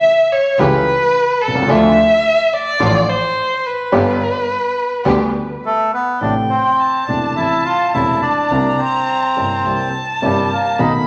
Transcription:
0.00 0.33 E5 medium
0.32 0.60 C#5 medium
0.58 0.82 C#2 medium
0.58 0.82 C#3 medium
0.58 0.82 E3 medium
0.58 0.82 A3 medium
0.58 0.82 C#4 medium
0.58 0.82 G4 medium
0.58 1.43 B4 medium
1.42 1.70 C2 soft
1.42 1.71 A4 medium
1.48 1.55 B1 soft
1.55 1.62 C2 medium
1.62 1.69 C#2 medium
1.68 1.93 D2 medium
1.68 1.94 D2 medium
1.68 1.93 D3 medium
1.68 1.92 F3 medium
1.68 1.93 A3 medium
1.68 1.93 D4 medium
1.68 1.93 F4 medium
1.68 1.93 A4 medium
1.68 2.55 E5 medium
2.53 3.11 D5 medium
2.80 3.04 A1 medium
2.80 3.04 A2 medium
2.80 3.04 F3 medium
2.80 3.04 A3 medium
2.80 3.05 A3 medium
2.80 3.04 D4 medium
2.80 3.05 D4 medium
2.80 3.05 F4 medium
2.80 3.04 A4 medium
3.09 3.68 C5 medium
3.66 5.64 B4 medium
3.92 4.16 G1 medium
3.92 4.17 G1 medium
3.92 4.16 G2 medium
3.92 4.16 D3 medium
3.92 4.16 G3 medium
3.92 4.16 B3 medium
3.92 4.17 B3 medium
3.92 4.17 D4 medium
3.92 4.16 G4 medium
3.92 4.17 G4 medium
5.05 5.30 D2 medium
5.05 5.30 D3 medium
5.05 5.30 G3 medium
5.05 5.30 B3 medium
5.05 5.30 D4 medium
5.05 5.30 G4 medium
5.66 5.92 A3 medium
5.94 6.20 B3 medium
6.21 6.46 A1 medium
6.21 6.46 A2 soft
6.21 6.46 C3 soft
6.21 6.46 E3 soft
6.21 6.46 A3 soft
6.21 6.35 D4 medium
6.21 6.46 E4 soft
6.21 6.81 G5 soft
6.50 7.04 C4 medium
6.80 8.52 A5 medium
7.08 7.33 E1 soft
7.08 7.33 E2 soft
7.08 7.32 C3 soft
7.08 7.33 E3 soft
7.08 7.33 A3 soft
7.08 7.35 D4 medium
7.08 7.33 E4 soft
7.36 7.61 A1 soft
7.36 7.62 A1 soft
7.36 7.62 A2 soft
7.36 7.61 C3 soft
7.36 7.61 E3 soft
7.36 7.62 A3 soft
7.36 7.63 E4 medium
7.36 7.62 E4 soft
7.65 7.92 F4 medium
7.94 8.19 E1 medium
7.94 8.19 E2 medium
7.94 8.18 C3 soft
7.94 8.18 E3 soft
7.94 8.19 A3 soft
7.94 8.21 E4 medium
7.94 8.19 E4 medium
8.22 8.81 D4 medium
8.51 8.75 C2 medium
8.51 8.75 C3 medium
8.51 8.75 G3 soft
8.51 8.75 A#3 soft
8.51 8.75 E4 medium
8.51 9.67 A#5 medium
8.78 9.89 C4 medium
9.36 9.61 G1 soft
9.36 9.61 G2 soft
9.36 9.61 C3 soft
9.36 9.61 G3 soft
9.36 9.61 A#3 soft
9.36 9.61 E4 soft
9.64 9.89 C2 soft
9.64 9.89 C3 soft
9.64 9.89 G3 soft
9.64 9.89 A#3 soft
9.64 9.89 E4 soft
9.64 10.81 A5 medium
10.22 10.46 G1 medium
10.22 10.46 G2 medium
10.22 10.46 C3 soft
10.22 10.46 G3 medium
10.22 10.50 G3 medium
10.22 10.46 A#3 soft
10.22 10.47 E4 medium
10.53 10.81 A#3 medium
10.79 11.03 B1 medium
10.79 11.03 B2 medium
10.79 11.03 D#3 soft
10.79 11.03 A3 soft
10.79 11.03 B3 soft
10.79 10.93 D#4 medium
10.79 11.03 F#4 medium
10.79 11.06 B5 medium

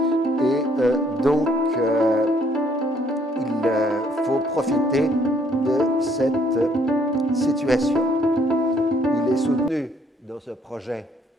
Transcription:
0.11 0.21 E4 medium
0.25 0.34 C4 medium
0.38 0.57 D4 medium
0.65 0.75 C4 medium
0.78 0.88 B3 medium
0.92 1.12 D4 medium
1.19 1.29 C4 medium
1.33 1.43 D4 medium
1.46 1.66 E4 medium
1.73 1.83 E4 medium
1.87 1.97 D4 medium
2.00 2.20 E4 medium
2.27 2.37 E4 medium
2.41 2.51 C4 medium
2.55 2.74 D4 medium
2.81 2.91 C4 medium
2.95 3.05 B3 medium
3.08 3.28 D4 medium
3.36 3.45 C4 medium
3.50 3.59 D4 medium
3.63 3.82 E4 loud
3.90 4.00 E4 medium
4.04 4.13 D4 medium
4.17 4.37 E4 medium
4.45 4.54 E4 medium
4.58 4.67 C4 medium
4.71 4.90 D4 medium
4.98 5.08 C4 medium
5.11 5.21 B3 medium
5.25 5.44 D4 medium
5.52 5.62 C4 medium
5.66 5.75 D4 medium
5.80 5.99 E4 medium
6.07 6.16 E4 medium
6.20 6.29 C4 medium
6.34 6.53 E4 medium
6.61 6.70 E4 medium
6.74 6.84 C4 medium
6.88 7.07 D4 loud
7.14 7.24 C4 medium
7.28 7.38 B3 medium
7.41 7.60 D4 medium
7.68 7.78 C4 medium
7.82 7.92 D4 medium
7.95 8.15 E4 medium
8.23 8.32 E4 medium
8.37 8.46 C4 medium
8.50 8.69 E4 medium
8.77 8.86 E4 medium
8.91 9.00 C4 medium
9.04 9.23 D4 loud
9.31 9.40 C4 medium
9.45 9.54 B3 medium
9.58 9.68 D4 medium

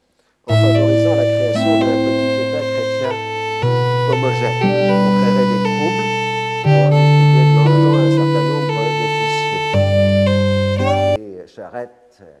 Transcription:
0.49 3.67 A2 soft
0.49 0.76 E5 medium
0.75 1.57 D5 medium
1.54 4.87 A3 soft
1.54 3.68 C4 soft
1.54 4.16 E4 soft
1.54 1.83 E5 medium
1.82 2.60 C5 medium
2.61 3.06 C5 medium
3.04 3.12 B4 soft
3.11 3.64 A4 medium
3.62 6.71 B2 soft
3.62 4.14 B4 medium
4.13 4.63 A4 medium
4.61 6.71 G3 soft
4.61 7.74 B3 soft
4.61 7.44 D4 soft
4.61 4.90 G4 medium
4.89 5.67 B4 medium
5.65 6.65 A4 medium
6.65 9.80 D3 soft
6.65 6.89 G4 medium
6.91 7.68 A4 medium
7.64 10.44 D4 soft
7.64 10.26 E4 soft
7.64 10.17 F4 soft
7.64 7.95 B4 medium
7.93 8.11 C5 medium
8.11 8.19 C5 soft
8.17 8.62 B4 medium
8.62 8.71 B4 soft
8.69 9.75 A4 medium
9.73 11.16 G2 soft
9.73 10.28 D5 medium
10.27 10.77 C5 medium
10.78 11.16 B3 soft
10.78 11.16 D4 soft
10.78 11.16 G4 soft
10.78 11.16 D5 medium

